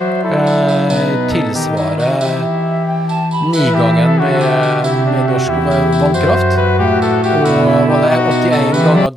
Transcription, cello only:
Already playing: F#3
0.90 B2
1.55 D#3
2.20 E3
3.54 E3
4.19 D3
4.84 C3
5.49 E2
6.14 F#2
6.79 A2
7.44 B2
8.10 B2
8.74 E3
8.95 F#3

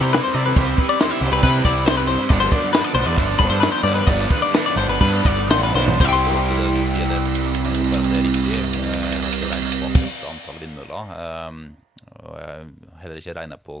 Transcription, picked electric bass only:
0.01 C3
0.35 C3
0.56 C2
1.21 C2
1.32 C2
1.43 C3
1.65 C2
2.30 G1
2.95 B1
3.06 E2
3.18 G1
3.40 G1
3.50 G2
3.84 G2
4.07 G1
4.76 G1
4.88 G1
5.01 G2
5.25 G1
5.49 A1
5.74 B1
6.00 C2

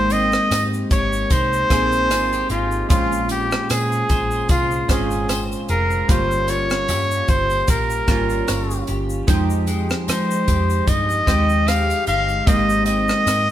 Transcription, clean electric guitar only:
Already playing: G#3 D#4
0.12 C4
0.51 D#4
0.91 G4
1.30 D#4
1.70 C4
2.11 F4
2.33 G4
2.51 D#4
2.90 A#2
3.30 C#4
3.71 G#4
4.10 C5
4.50 G#4
4.90 C#4
5.30 C5
5.70 G#4
6.10 G3
6.49 F4
6.89 G4
7.69 G4
8.08 F4
8.48 C#5
8.88 G4
9.28 F3
9.67 G#3
10.08 D#4
10.48 G4
10.88 D#4
11.27 G#3
11.67 G4
12.07 D#4
12.47 G#3
12.87 C4
13.27 D#4

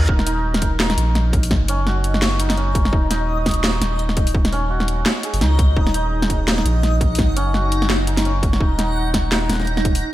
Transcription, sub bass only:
0.09 D#1
0.97 A#1
1.61 F#1
2.93 D#1
3.81 D#1
4.35 D#1
5.34 F#1
5.41 C#2
5.77 D#1
6.65 A#1
7.29 F#1
8.61 D#1
9.49 D#1

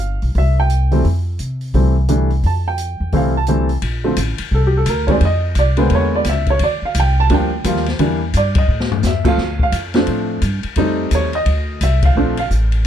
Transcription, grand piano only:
Already playing: F5
0.38 E5
0.60 G5
0.91 E3 G3 A3 C4
1.74 E3 G3 A3 C4
2.09 E3 G3 A3 D4
2.46 A5
2.68 G5
3.13 E3 G3 A3 C4 F5
3.37 A5
3.48 E3 G3 A3 C4
4.04 D3 F3 A3 C4
4.54 A4
4.67 G4
4.77 A4
4.89 A#4
5.08 D#3 G3 G#3 C4 D5
5.25 D#5
5.59 D5
5.77 D3 G#3 A#3 B3 C5
5.95 C#5
6.15 D5
6.29 E5
6.50 C#5
6.63 D5
6.85 F5
7.00 G5
7.20 A5
7.30 F3 G3 A#3 D4
7.34 G5
7.65 F3 G3 A#3 F4
7.99 E3 G3 A#3 D4
8.37 D5
8.58 D#5
9.07 E5
9.25 F3 A3 C4 F4 F5
9.63 F5
9.95 F3 A3 C4 D4
10.77 G3 A3 C4 D#4
11.15 C#5
11.35 D#5
11.83 E5
12.05 F5
12.17 F3 A3 C4 D4
12.39 F5

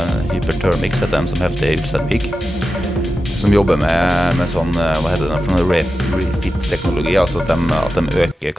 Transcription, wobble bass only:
0.09 F1
1.14 G1
2.41 C2
2.83 C2
3.04 D#1
3.47 F1
4.52 G1
5.79 C2
6.21 C2
6.63 F1
6.84 F1
7.90 G1

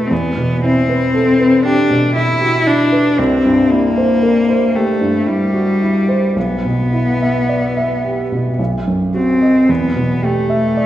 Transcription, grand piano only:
Already playing: B2 E4 F#4 G4 B4
0.11 E2
0.37 B2
0.64 E4
0.89 B4
1.14 A4
1.40 B4
1.65 G4
1.90 B2
2.16 E4
2.41 F#4
2.67 E4
2.92 B4
3.18 C2
3.45 G2
3.71 E4
3.97 C5
4.23 A#4
4.49 C5
4.75 G4
5.01 G2
5.26 E4
5.54 F#4
5.82 E4
6.09 C5
6.36 B1
6.65 B2
6.93 E4
7.22 E5
7.49 D5
7.77 E5
8.05 G4
8.32 B2
8.59 B1
8.87 F#2
9.14 F#4
9.42 D#5
9.69 E2
9.96 B2
10.22 G4
10.50 E5
10.77 D5

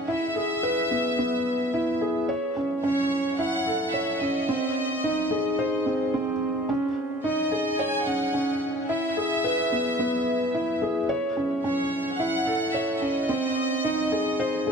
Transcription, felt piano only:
Already playing: C#4 G#4 C#5
0.08 E4
0.36 G#4
0.63 B4
0.91 B3
1.19 B3
1.74 E4
2.01 G#4
2.29 C#5
2.56 C#4
2.83 C#4
3.39 E4
3.66 A4
3.94 C#5
4.21 C#4
4.49 C4
5.04 D#4
5.31 G#4
5.59 C5
5.86 C4
6.14 C4
6.69 C#4
7.24 D#4
7.52 G#4
7.79 C#5
8.07 C#4
8.34 C#4
8.89 E4
9.17 G#4
9.44 B4
9.72 B3
9.99 B3
10.54 E4
10.82 G#4
11.09 C#5
11.37 C#4
11.64 C#4
12.19 E4
12.47 A4
12.74 C#5
13.02 C#4
13.29 C4
13.85 D#4
14.12 G#4
14.40 C5
14.67 G#4

